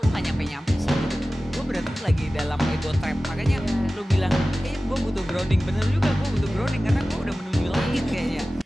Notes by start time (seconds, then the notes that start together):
0.03 E1, kick, ride
0.15 finger snap
0.25 closed hi-hat
0.46 ride
0.67 E1, kick, closed hi-hat
0.89 snare, clap, ride
1.10 closed hi-hat
1.22 closed hi-hat
1.32 ride
1.53 E1, closed hi-hat
1.75 ride
1.87 finger snap
1.96 closed hi-hat
2.08 kick
2.18 E1, ride
2.39 finger snap, closed hi-hat
2.60 snare, clap, ride
2.77 D#1
2.82 closed hi-hat
2.93 kick, closed hi-hat
3.03 E1, ride
3.25 finger snap, closed hi-hat
3.46 F#1, kick, ride
3.58 finger snap
3.68 closed hi-hat
3.89 ride
4.10 F#1, kick, closed hi-hat
4.32 snare, clap, ride
4.53 closed hi-hat
4.65 closed hi-hat
4.75 ride
4.96 F#1, closed hi-hat
5.17 ride
5.29 finger snap
5.39 F#1, closed hi-hat
5.51 kick
5.60 ride
5.82 G1, finger snap, closed hi-hat
6.03 snare, clap, ride
6.25 closed hi-hat
6.36 kick, closed hi-hat
6.46 A1, ride
6.68 finger snap, closed hi-hat
6.89 E1, kick, ride
7.01 finger snap
7.10 closed hi-hat
7.32 ride
7.53 E1, kick, closed hi-hat
7.75 snare, clap, ride
7.96 closed hi-hat
8.08 closed hi-hat
8.18 ride
8.39 E1, closed hi-hat